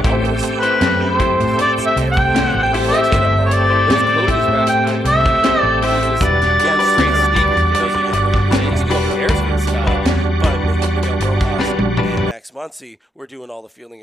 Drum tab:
HH |xxxxx-xxx-x-x-ox|x-x-x-x-xxxxx-ox|xxxxx-xxx-x-x-ox|x-x-x-x-xxxx----|
SD |----o-------o---|----o----o--o---|-o--o------oo---|----o------oo---|
T1 |----------------|----------------|----------------|-------------o--|
T2 |----------------|----------------|----------------|--------------o-|
FT |----------------|----------------|----------------|---------------o|
BD |o-----o----o----|o-----o----o----|o-----o----o----|o--o--o----o----|